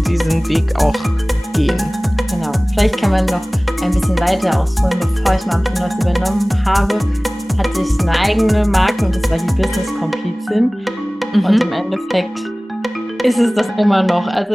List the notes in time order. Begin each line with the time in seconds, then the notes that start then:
0.05 E4, kick, shaker
0.20 cross-stick, shaker
0.30 A3, kick, shaker
0.45 E4, shaker
0.55 G4, kick, shaker
0.70 shaker
0.80 A1 A3, shaker
0.94 cross-stick, shaker
1.05 E4, kick, shaker
1.19 A4, shaker
1.29 A1, cross-stick, shaker
1.44 A3, shaker
1.54 G4, kick, shaker
1.69 G3, cross-stick, shaker
1.79 A3, shaker
1.93 A3, shaker
2.04 A3, kick, shaker
2.19 cross-stick, shaker
2.29 A3, shaker
2.44 shaker
2.54 G3, kick, shaker
2.68 shaker
2.78 A1 G4, shaker
2.93 E4, cross-stick, shaker
3.03 D4, kick, shaker
3.18 shaker
3.28 A3, cross-stick, shaker
3.43 shaker
3.53 kick, shaker
3.68 E4, cross-stick, shaker
3.78 D4, shaker
3.92 A1, shaker
4.03 E4, kick, shaker
4.17 cross-stick, shaker
4.27 A3, shaker
4.42 E4, shaker
4.52 G4, kick, shaker
4.66 shaker
4.77 A1 A3, shaker
4.91 cross-stick, shaker
5.02 E4, kick, shaker
5.16 A4, shaker
5.26 A1, cross-stick, shaker
5.41 A3, shaker
5.51 G4, kick, shaker
5.66 G3, cross-stick, shaker
5.76 A3, shaker
5.91 A3, shaker
6.01 A3, kick, shaker
6.15 cross-stick, shaker
6.25 A3, shaker
6.40 shaker
6.50 G3, kick, shaker
6.65 shaker
6.75 A1 G4, shaker
6.90 E4, cross-stick, shaker
7.00 D4, kick, shaker
7.15 shaker
7.25 A3, cross-stick, shaker
7.40 shaker
7.50 kick, shaker
7.64 E4, cross-stick, shaker
7.75 D4, shaker
7.89 A1, shaker
7.99 E4, kick, shaker
8.14 cross-stick, shaker
8.24 A3, kick, shaker
8.39 E4, shaker
8.49 G4, kick, shaker
8.64 shaker
8.74 A1 A3, shaker
8.88 cross-stick, shaker
8.99 E4, kick, shaker
9.13 A4, shaker
9.24 A1, cross-stick, shaker
9.38 A3, shaker
9.48 C4, kick, shaker
9.63 A3, cross-stick, shaker
9.73 A4, shaker
9.87 D4, shaker
9.98 A3
10.13 cross-stick
10.23 A3
10.47 G3
10.72 G4
10.87 E4, cross-stick
10.97 D4
11.22 A3, cross-stick
11.61 E4, cross-stick
11.71 D4
11.96 E4
12.11 cross-stick
12.21 A3
12.35 E4
12.45 G4
12.70 A3
12.85 cross-stick
12.95 E4
13.09 A4
13.20 cross-stick
13.34 A3
13.45 G4
13.59 G3, cross-stick
13.69 A3
13.84 A3
13.94 A3
14.09 cross-stick
14.19 A3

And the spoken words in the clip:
diesen Weg auch gehen. Genau. Vielleicht kann man noch ein bisschen weiter ausholen. Bevor ich mal Amprinos übernommen habe, hatte ich eine eigene Marke und das war die Business Komplizin. Mhm. Und im Endeffekt ist es das immer noch. Also